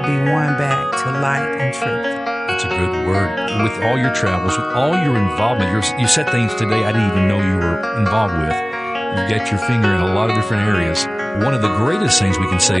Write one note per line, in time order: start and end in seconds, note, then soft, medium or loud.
0.00 2.65 F#3 medium
0.00 0.47 B3 medium
0.00 0.26 C#4 medium
0.00 0.70 G#4 medium
0.26 0.97 C#4 medium
0.48 0.92 B3 medium
0.71 0.93 G#4 medium
0.93 1.37 A#3 medium
0.93 2.48 F#4 medium
1.15 1.58 C#4 medium
1.37 1.81 A#3 medium
1.60 2.03 C#4 medium
1.82 2.26 A#3 medium
2.04 2.75 C#4 medium
2.27 2.75 A#3 medium
2.49 2.71 F#4 medium
2.71 4.48 F#3 medium
2.71 4.26 F#4 medium
2.93 3.37 D#4 medium
3.15 3.58 A#3 medium
3.37 3.48 C#4 medium
3.48 3.81 D#4 medium
3.59 4.03 A#3 medium
3.82 4.53 D#4 medium
4.04 4.53 A#3 medium
4.26 4.48 F#4 medium
4.48 6.27 D#3 medium
4.48 4.93 F#4 medium
4.70 5.14 B3 medium
4.93 6.27 F#4 medium
5.15 5.58 B3 medium
5.38 5.82 C#4 medium
5.60 6.03 B3 medium
5.82 7.16 C#4 medium
6.04 6.31 B3 medium
6.27 9.77 F#3 medium
6.27 6.72 F#4 medium
6.49 6.93 G#3 medium
6.72 8.06 F#4 medium
6.94 7.38 G#3 medium
7.16 7.61 C#4 medium
7.39 7.83 G#3 medium
7.61 8.95 C#4 medium
7.83 8.05 A#3 medium
8.06 8.27 A#3 medium
8.06 8.50 F#4 medium
8.28 8.72 A#3 medium
8.51 9.84 F#4 medium
8.73 9.16 A#3 medium
8.95 9.39 C#4 medium
9.17 9.61 A#3 medium
9.40 10.74 C#4 medium
9.62 9.89 A#3 medium
9.84 11.63 F#3 medium
9.84 10.29 F#4 medium
10.07 10.51 G#3 medium
10.29 11.64 F#4 medium
10.52 10.95 G#3 medium
10.74 11.19 C#4 medium
10.97 11.40 G#3 medium
11.19 11.89 C#4 medium
11.41 11.68 G#3 medium
11.64 12.78 D#3 medium
11.64 12.08 F#4 medium
11.86 12.29 B3 soft
12.08 12.78 F#4 medium
12.30 12.74 B3 medium
12.52 12.78 C#4 medium
12.75 12.78 B3 medium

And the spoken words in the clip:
be won back to light and truth. That's a good word. With all your travels, with all your involvement, you said things today I didn't even know you were involved with. You've got your finger in a lot of different areas. One of the greatest things we can say